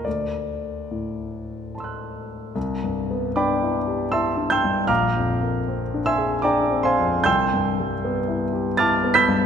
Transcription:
X:1
M:3/4
L:1/8
Q:1/4=77
K:C
V:1 name="Grand piano"
d4 [ac'e'^f']2 | z2 [dgbd']2 [eac'e'] [gc'e'g'] | [f_bd'f']3 [e_ac'e'] [dgbd'] [cfac'] | [gc'e'g']4 [ad'f'a'] [be'g'b'] |]
V:2 name="Grand piano"
D,,2 A,,4 | (3C,, G,, B, (3D E G (3E D G,, | (3_B,,, F,, _B, (3C D _A (3D C F,, | (3C,, G,, G, (3B, E G (3E B, G,, |]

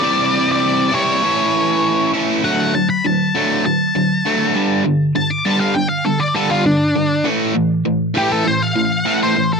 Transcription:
X:1
M:4/4
L:1/16
Q:1/4=100
K:D
V:1 name="Lead electric guitar"
d3 d3 c8 z2 | f2 a b a4 a8 | z2 a d' a =f g f A d A =F D4 | z6 G A =c =f4 c2 A |]
V:2 name="Overdriven electric guitar" clef=bass
[=C,E,G,=CE]6 [C,E,G,CE]2 [A,,E,A,^CE]6 [A,,E,A,CE]2 | [D,F,A,]2 [D,F,]2 [D,F,]2 [D,F,A,]2 [D,F,]2 [D,F,]2 [D,F,A,]2 [G,,D,G,]2 | [G,,D,]2 [G,,D,]2 [G,,D,G,]2 [G,,D,]2 [G,,D,]2 [G,,D,G,]2 [G,,D,]2 [G,,D,]2 | [A,,E,A,]2 [A,,E,]2 [A,,E,]2 [A,,E,A,]2 [A,,E,]2 [A,,E,]2 [A,,E,A,]2 [A,,E,]2 |]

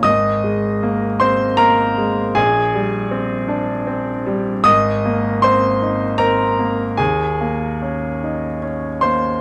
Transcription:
X:1
M:3/4
L:1/8
Q:1/4=77
K:Ab
V:1 name="Grand piano"
[ee']3 [cc'] [Bb]2 | [Aa]6 | [ee']2 [cc']2 [Bb]2 | [Aa]4 z [cc'] |]
V:2 name="Grand piano"
A,,, A, B, C B, A, | B,,, G, C =D C G, | A,,, B, C E C B, | E,, B, D E D B, |]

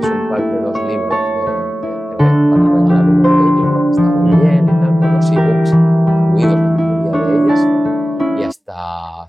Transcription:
X:1
M:6/8
L:1/8
Q:3/8=56
K:Aphr
V:1 name="Harp"
A2 ^c c3 | A2 G c3 | A2 G G3 | E2 D E2 ^C |]
V:2 name="Harp"
A, E2 a A, E | D, F, D2 D, F, | E, G, E B E, G, | A, E ^c a A, E |]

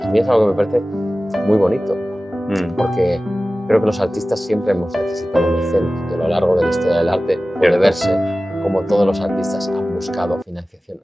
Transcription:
X:1
M:6/8
L:1/8
Q:3/8=47
K:G
V:1 name="Grand piano"
e3 d3 | g4 z d | c3 B3 | e4 z2 |]
V:2 name="Grand piano"
G,, D, G, B, G B, | B,, G, B, G B, G | E,, B,, G, B, G B, | G,, E, G, B, G B, |]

